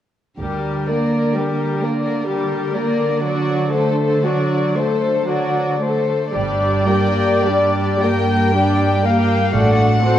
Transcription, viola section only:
0.39 0.85 G3 soft
0.88 1.36 A#3 soft
1.34 1.82 G3 soft
1.81 2.28 A#3 soft
2.28 2.72 G3 soft
2.76 3.24 A#3 soft
3.24 3.70 F#3 soft
3.74 4.24 A3 soft
4.24 4.76 F#3 soft
4.76 5.28 A3 soft
5.27 5.77 F#3 soft
5.81 6.34 A3 soft
6.34 6.83 G3 soft
6.34 6.83 D4 soft
6.87 7.44 A#3 soft
6.87 7.44 G4 soft
7.44 8.02 G3 soft
7.44 8.02 D4 soft
8.01 8.55 A#3 soft
8.01 8.55 G4 soft
8.54 9.02 G3 soft
8.54 9.02 D4 soft
9.07 9.56 A#3 soft
9.07 9.56 G4 soft
9.56 10.01 A3 soft
9.56 10.01 D4 soft
10.05 10.19 C4 soft
10.05 10.19 F#4 soft

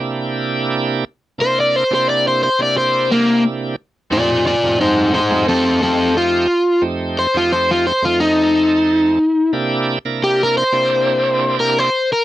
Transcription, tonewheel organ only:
0.00 1.04 C3 medium
0.00 1.04 A#3 medium
0.00 1.04 D4 medium
0.00 1.05 E4 medium
0.00 1.05 G4 medium
1.38 1.84 C3 medium
1.38 1.84 A#3 medium
1.38 1.84 D4 medium
1.38 1.84 E4 medium
1.38 1.84 A#4 medium
1.91 2.49 C3 medium
1.91 2.49 A#3 medium
1.91 2.50 D4 medium
1.91 2.50 E4 medium
1.91 2.50 G4 medium
2.59 3.76 C3 medium
2.59 3.76 A#3 medium
2.59 3.76 D4 medium
2.59 3.76 E4 medium
2.59 3.76 G4 medium
4.10 4.56 F2 medium
4.10 4.56 A3 medium
4.10 4.56 C4 medium
4.10 4.56 D#4 medium
4.10 4.56 G4 medium
4.63 5.21 F2 medium
4.63 5.21 A3 medium
4.63 5.21 C4 medium
4.63 5.22 D#4 medium
4.63 5.22 G4 medium
5.31 6.47 F2 medium
5.31 6.47 A3 medium
5.31 6.47 C4 medium
5.31 6.48 D#4 medium
5.31 6.48 G4 medium
6.82 7.27 F2 medium
6.82 7.27 A3 medium
6.82 7.27 C4 medium
6.82 7.27 D#4 medium
6.82 7.27 G4 medium
7.34 7.93 F2 medium
7.34 7.93 A3 medium
7.34 7.93 C4 medium
7.34 7.93 D#4 medium
7.34 7.93 G4 medium
8.02 9.19 F2 medium
8.02 9.19 A3 medium
8.02 9.19 C4 medium
8.02 9.19 D#4 medium
8.02 9.19 A4 medium
9.53 9.98 C3 medium
9.53 9.99 A#3 medium
9.53 9.99 D4 medium
9.53 9.99 E4 medium
9.53 9.99 G4 medium
10.05 10.64 C3 medium
10.05 10.64 A#3 medium
10.05 10.64 D4 medium
10.05 10.64 E4 medium
10.05 10.64 A#4 medium
10.72 11.90 C3 medium
10.72 11.90 A#3 medium
10.72 11.90 D4 medium
10.72 11.90 E4 medium
10.72 11.90 G4 medium

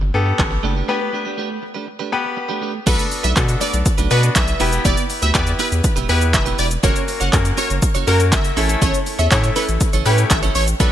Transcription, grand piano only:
0.14 0.69 B3 medium
0.14 0.69 G4 medium
0.14 0.70 A4 medium
0.88 1.62 B3 medium
0.88 1.62 G4 medium
0.88 1.62 B4 loud
2.12 2.68 B3 medium
2.12 2.68 G4 medium
2.12 2.68 B4 loud
2.86 3.24 B3 medium
2.86 3.24 D4 medium
2.86 3.24 F#4 medium
2.86 3.24 A4 medium
3.36 3.92 B3 medium
3.36 3.92 D4 medium
3.36 3.92 F#4 medium
3.36 3.92 A4 medium
4.11 4.59 B3 medium
4.11 4.60 D4 medium
4.11 4.61 F#4 medium
4.11 4.59 B4 medium
4.60 5.20 B3 medium
4.60 5.20 E4 medium
4.60 5.20 G4 medium
4.60 5.20 B4 medium
5.35 5.90 B3 medium
5.35 5.90 E4 medium
5.35 5.90 G4 medium
5.35 5.90 B4 medium
6.09 6.64 B3 medium
6.09 6.64 E4 medium
6.09 6.65 G4 medium
6.09 6.65 B4 medium
6.83 7.20 A#3 medium
6.83 7.20 C#4 medium
6.83 7.20 F#4 medium
6.83 7.21 A#4 medium
7.33 7.88 A#3 medium
7.33 7.88 C#4 medium
7.33 7.88 F#4 medium
7.33 7.89 A#4 medium
8.07 8.57 A#3 medium
8.07 8.55 C#4 medium
8.07 8.57 F#4 medium
8.07 8.57 A#4 medium
8.57 9.16 A3 medium
8.57 9.16 C#4 medium
8.57 9.17 E4 medium
8.57 9.17 A4 loud
9.31 9.87 A3 medium
9.31 9.87 C#4 medium
9.31 9.87 E4 medium
9.31 9.87 A4 medium
10.05 10.61 A3 medium
10.05 10.61 C#4 medium
10.05 10.61 E4 medium
10.05 10.61 G4 medium
10.80 10.92 B3 medium
10.80 10.92 D4 medium
10.80 10.92 F#4 medium
10.80 10.92 A4 medium

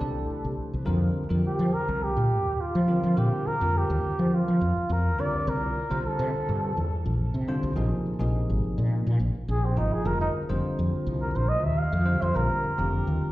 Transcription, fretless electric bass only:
0.01 0.23 C2 medium
0.30 muted fretless electric bass stroke soft
0.44 0.55 C2 medium
0.73 0.84 C2 medium
0.87 1.09 F2 medium
1.30 1.41 F2 medium
1.59 1.70 F3 medium
1.73 muted fretless electric bass stroke soft
1.88 2.11 C2 medium
2.16 2.46 A#2 medium
2.46 2.68 D#2 medium
2.75 2.97 F3 medium
3.03 3.14 F3 medium
3.17 3.29 A#2 medium
3.47 muted fretless electric bass stroke soft
3.61 3.84 F2 medium
3.90 4.00 D#2 medium
4.04 muted fretless electric bass stroke soft
4.19 4.41 F3 medium
4.48 4.58 F3 medium
4.61 4.73 F2 medium
4.77 muted fretless electric bass stroke soft
4.89 5.19 F2 medium
5.19 5.30 C2 medium
5.47 5.70 C2 medium
5.91 6.02 C2 medium
6.19 6.30 C3 medium
6.34 muted fretless electric bass stroke soft
6.49 6.71 G2 medium
6.77 7.07 E2 medium
7.05 7.28 A#1 medium
7.34 7.57 C3 medium
7.63 7.74 C2 medium
7.77 7.88 A#1 medium
8.06 muted fretless electric bass stroke soft
8.20 8.43 A#1 medium
8.49 8.60 G#1 medium
8.63 muted fretless electric bass stroke soft
8.78 9.00 A#2 medium
9.06 9.17 A#2 medium
9.19 9.31 A#1 medium
9.34 muted fretless electric bass stroke soft
9.48 9.78 A#1 medium
9.77 9.89 G#1 medium
10.05 10.28 F1 medium
10.49 10.60 F1 medium
10.79 10.89 F2 medium
10.92 muted fretless electric bass stroke soft
11.06 11.29 C2 medium
11.35 11.64 A#1 medium
11.64 11.86 D#2 medium
11.92 12.15 F2 medium
12.22 12.32 F2 medium
12.35 12.47 A#1 medium
12.64 muted fretless electric bass stroke soft
12.79 13.01 F1 medium
13.07 13.18 D#2 medium
13.21 muted fretless electric bass stroke soft

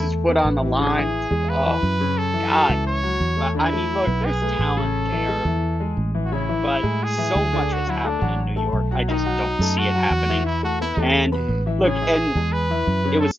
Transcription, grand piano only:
0.00 0.21 A3 medium
0.00 0.22 A4 medium
0.28 0.56 B3 medium
0.28 0.56 B4 medium
0.62 0.76 E3 medium
0.62 0.76 E4 medium
0.79 0.93 C#3 medium
0.79 0.93 C#4 medium
0.97 1.25 E3 medium
0.97 1.25 E4 medium
1.31 1.59 G#3 medium
1.31 1.59 G#4 medium
1.66 1.94 E3 medium
1.66 1.94 E4 medium
2.00 2.28 C#3 medium
2.00 2.29 C#4 medium
2.33 2.48 E3 medium
2.33 2.48 E4 medium
2.51 2.66 F#3 medium
2.51 2.66 F#4 medium
2.68 2.97 E3 medium
2.68 2.97 E4 medium
3.03 3.32 F#3 medium
3.03 3.32 F#4 medium
3.37 3.51 A3 medium
3.37 3.52 A4 medium
3.55 3.69 D3 medium
3.55 3.69 D4 medium
3.73 4.01 A3 medium
3.73 4.01 A4 medium
4.07 4.35 B3 medium
4.07 4.36 B4 medium
4.42 4.70 A3 medium
4.42 4.70 B4 medium
4.77 5.05 C#3 medium
4.77 5.05 C#4 medium
5.12 5.25 E3 medium
5.12 5.26 E4 medium
5.28 5.42 G#3 medium
5.28 5.42 G#4 medium
5.46 5.74 E3 medium
5.46 5.75 E4 medium
5.80 6.08 G#3 medium
5.80 6.09 G#4 medium
6.14 6.29 E3 medium
6.14 6.29 E4 medium
6.32 6.46 C#3 medium
6.32 6.46 C#4 medium
6.32 6.46 C#5 medium
6.49 6.77 E3 medium
6.49 6.77 E4 medium
6.49 6.77 E5 medium
6.83 7.11 G#3 medium
6.83 7.12 G#4 medium
6.83 7.12 G#5 medium
7.18 7.46 E3 medium
7.18 7.46 E4 medium
7.18 7.47 E5 medium
7.53 7.81 D3 medium
7.53 7.81 D4 medium
7.53 7.81 D5 medium
7.87 8.01 F#3 medium
7.87 8.01 F#4 medium
7.87 8.01 F#5 medium
8.04 8.18 A3 medium
8.04 8.18 A4 medium
8.04 8.19 A5 medium
8.21 8.50 F#3 medium
8.21 8.50 F#4 medium
8.21 8.50 F#5 medium
8.56 8.84 A3 medium
8.56 8.85 A4 medium
8.56 8.85 A5 medium
8.91 9.05 F#3 medium
8.91 9.05 F#4 medium
8.91 9.06 F#5 medium
9.08 9.22 D#3 medium
9.08 9.22 D#4 medium
9.08 9.22 D#5 medium
9.25 9.54 F#3 medium
9.25 9.54 F#4 medium
9.25 9.54 F#5 medium
9.61 9.88 A3 medium
9.61 9.89 A4 medium
9.61 9.89 A5 medium
9.94 10.22 F#3 medium
9.94 10.23 F#4 medium
9.94 10.23 F#5 medium
10.29 10.57 E3 medium
10.29 10.57 E4 medium
10.29 10.57 E5 medium
10.63 10.77 A3 medium
10.63 10.77 A4 medium
10.63 10.78 A5 medium
10.81 10.95 B3 medium
10.81 10.95 B4 medium
10.81 10.95 B5 medium
10.97 11.26 A3 medium
10.97 11.26 A4 medium
10.97 11.26 A5 medium
11.32 11.60 B3 medium
11.32 11.60 B4 medium
11.32 11.60 B5 medium
11.66 11.80 E3 medium
11.66 11.80 E4 medium
11.66 11.81 E5 medium
11.84 11.98 C#3 medium
11.84 11.98 C#4 medium
11.84 11.98 C#5 medium
12.02 12.30 E3 medium
12.02 12.30 E4 medium
12.02 12.30 E5 medium
12.36 12.64 G#3 medium
12.36 12.64 G#4 medium
12.36 12.64 G#5 medium
12.70 12.98 E3 medium
12.70 12.98 E4 medium
12.70 12.99 E5 medium
13.04 13.31 C#3 medium
13.04 13.31 C#4 medium
13.04 13.31 C#5 medium

